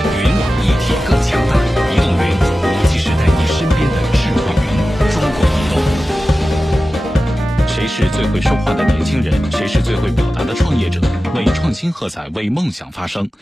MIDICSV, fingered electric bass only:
0, 0, Header, 1, 2, 480
1, 0, Start_track
1, 0, Key_signature, -3, "major"
1, 0, Tempo, 431344
1, 1250, Time_signature, 4, 2, 24, 8
1, 13818, End_track
2, 0, Start_track
2, 0, Title_t, "Fingered electric bass"
2, 0, Program_c, 0, 33
2, 0, Note_on_c, 0, 39, 86
2, 121, Note_off_c, 0, 39, 0
2, 281, Note_on_c, 0, 34, 103
2, 1018, Note_off_c, 0, 34, 0
2, 1242, Note_on_c, 0, 34, 112
2, 1428, Note_off_c, 0, 34, 0
2, 1494, Note_on_c, 0, 34, 85
2, 2041, Note_off_c, 0, 34, 0
2, 2200, Note_on_c, 0, 41, 98
2, 2935, Note_off_c, 0, 41, 0
2, 3162, Note_on_c, 0, 39, 120
2, 3347, Note_off_c, 0, 39, 0
2, 3418, Note_on_c, 0, 39, 84
2, 3963, Note_off_c, 0, 39, 0
2, 4128, Note_on_c, 0, 34, 94
2, 4861, Note_off_c, 0, 34, 0
2, 5089, Note_on_c, 0, 32, 91
2, 5822, Note_off_c, 0, 32, 0
2, 6046, Note_on_c, 0, 39, 86
2, 6780, Note_off_c, 0, 39, 0
2, 7000, Note_on_c, 0, 39, 96
2, 7737, Note_off_c, 0, 39, 0
2, 7964, Note_on_c, 0, 34, 93
2, 8700, Note_off_c, 0, 34, 0
2, 8927, Note_on_c, 0, 32, 96
2, 9662, Note_off_c, 0, 32, 0
2, 9886, Note_on_c, 0, 39, 96
2, 10621, Note_off_c, 0, 39, 0
2, 10850, Note_on_c, 0, 34, 103
2, 11584, Note_off_c, 0, 34, 0
2, 11801, Note_on_c, 0, 41, 96
2, 12538, Note_off_c, 0, 41, 0
2, 12765, Note_on_c, 0, 39, 95
2, 12990, Note_off_c, 0, 39, 0
2, 13818, End_track
0, 0, End_of_file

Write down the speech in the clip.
云网一体更强大。移动云，五 G 时代你身边的智慧云。中国移动。谁是最会说话的年轻人？谁是最会表达的创业者？为创新喝彩，为梦想发声。